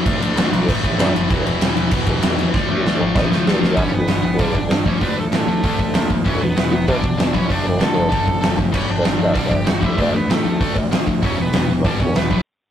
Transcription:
<<
  \new Staff \with { instrumentName = "Lead electric guitar" } { \time 4/4 \key d \lydian \tempo 4 = 193 r1 | r1 | r1 | <cis' cis''>8 <b b'>4. <d' d''>4. <cis' cis''>8 |
<b b'>8 <a a'>8 <a a'>2~ <a a'>8 r8 | <cis' cis''>8 <b b'>4. <d' d''>4. <cis' cis''>8 | <d' d''>8 <d' d''>8 <a' a''>2~ <a' a''>8 r8 | <cis' cis''>8 <d' d''>4. <d' d''>8 <g' g''>8 <fis' fis''>8 <e' e''>8 |
<d' d''>8 <b b'>8 <a a'>4. r4. | <cis' cis''>8 <b b'>4 r8 <d' d''>8 <cis' cis''>8 <b b'>8 <b b'>8 | }
  \new Staff \with { instrumentName = "Distorted electric guitar" } { \clef bass \time 4/4 \key d \lydian <d a d'>8 <d a d'>8 <d a d'>8 <d a d'>8 <a, e a>8 <a, e a>8 <a, e a>8 <a, e a>8 | <e, b, e>8 <e, b, e>8 <e, b, e>8 <e, b, e>8 <e, b, e>8 <e, b, e>8 <e, b, e>8 <e, b, e>8 | <d a d'>8 <d a d'>8 <d a d'>8 <d a d'>8 <a, e a>8 <a, e a>8 <d a d'>8 <d a d'>8 | <g, d g>8 <g, d>8 <g, d>8 <g, d>8 <g, d g>8 <g, d>8 <g, d>8 <g, d g>8 |
<d a d'>8 <d a>8 <d a>8 <d a>8 <d a d'>8 <d a>8 <d a>8 <d a>8 | <e, b, e>8 <e, b,>8 <e, b,>8 <e, b,>8 <e, b, e>8 <e, b,>8 <e, b,>8 <e, b, e>8 | <d a d'>8 <d a>8 <d a>8 <d a>8 <d a d'>8 <d a>8 <d a>8 <d a>8 | <g, d g>8 <g, d>8 <g, d>8 <g, d>8 <g, d g>8 <g, d>8 <g, d>8 <g, d g>8 |
<d a d'>8 <d a>8 <d a>8 <d a>8 <d a d'>8 <d a>8 <d a>8 <d a>8 | <e, b, e>8 <e, b,>8 <e, b,>8 <e, b,>8 <e, b, e>8 <e, b,>8 <e, b,>8 <e, b, e>8 | }
  \new Staff \with { instrumentName = "Picked electric bass" } { \clef bass \time 4/4 \key d \lydian d,8 d,8 d,8 b,,8 a,,8 a,,8 fis,8 fis,,8 | e,,8 e,,8 e,,8 e,,8 e,,8 e,,8 e,4 | d,8 d,8 d,8 gis,,8 a,,8 cis,8 d,8 d,8 | g,,8 g,,8 g,,8 g,,8 b,,8 g,,8 g,,8 d,8 |
d,8 d,8 a,8 d,8 d,4 dis,4 | e,,8 e,,8 e,,8 e,,8 gis,,8 e,,8 e,,8 b,,8 | fis,,8 fis,,8 cis,8 fis,,8 fis,,4 fis,,4 | g,,8 g,,8 g,,8 g,,8 b,,8 g,,8 g,,8 d,8 |
d,8 d,8 a,8 d,8 d,4 d,4 | e,,8 e,,8 e,,8 e,,8 gis,,8 e,,8 e,,8 b,,8 | }
  \new DrumStaff \with { instrumentName = "Drums" } \drummode { \time 4/4 <cymc bd>8 cymc8 <cymc sn>8 cymc8 <cymc bd>8 <cymc bd>8 <cymc sn>8 cymc8 | <cymc bd>8 cymc8 <cymc sn>8 cymc8 <cymc bd>8 <cymc bd>8 <cymc sn>8 cymc8 | <bd sn>4 sn4 <bd sn>8 sn8 sn8 sn8 | <hho bd>4 <hho sn>4 <hho bd>8 bd8 <hho sn>8 bd8 |
<hho bd>4 <hho sn>4 <hho bd>8 bd8 <hho sn>8 bd8 | <hho bd>4 <hho sn>4 <hho bd>8 bd8 <hho sn>8 bd8 | <hho bd>4 <hho sn>4 <hho bd>8 bd8 <hho sn>8 bd8 | <cymc bd>4 <hho sn>4 <hho bd>8 bd8 <hho sn>8 bd8 |
<hho bd>4 <hho sn>4 <hho bd>8 bd8 <hho sn>8 bd8 | <hho bd>4 <hho sn>4 <hho bd>8 bd8 <hho sn>8 bd8 | }
>>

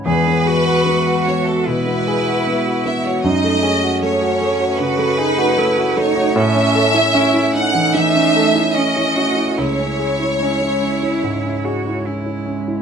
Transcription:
<<
  \new Staff \with { instrumentName = "Violin section" } { \time 4/4 \key e \major \tempo 4 = 75 b'4. cis''16 a'16 b'4. e''16 cis''16 | dis''4 cis''4 b'4. cis''8 | e''4. fis''8 e''4 dis''4 | cis''2. r4 | }
  \new Staff \with { instrumentName = "Ambient pad" } { \time 4/4 \key e \major << { <gis e''>1 | <a cis''>1~ | <a cis''>1 | <gis cis''>1 | } \\ { fis'1 | gis'1 | a'1 | e'1 | } >> }
  \new Staff \with { instrumentName = "Cello" } { \time 4/4 \key e \major gis'8 fis'4. e'2 | dis'8 cis'4. fis'8 dis'8 e'8 dis'8 | cis'4 e'8 dis'4. cis'8 fis'8 | e'4 e'4. fis'8 e'4 | }
  \new Staff \with { instrumentName = "Grand piano" } { \time 4/4 \key e \major e,16 b16 gis'16 fis'16 b16 fis'16 b16 fis'16 b,16 b16 gis'16 fis'16 b16 fis'16 b16 fis'16 | fis,16 a16 gis'16 fis'16 a16 fis'16 a16 fis'16 cis16 a16 gis'16 fis'16 a16 fis'16 a16 fis'16 | a,16 cis'16 a'16 e'16 cis'16 e'16 cis'16 e16 e16 cis'16 a'16 e'16 cis'16 e'16 cis'16 e'16 | cis,16 cis'16 gis'16 e'16 cis'16 e'16 cis'16 e'16 gis,16 cis'16 gis'16 e'16 cis'16 e'16 cis'16 e'16 | }
>>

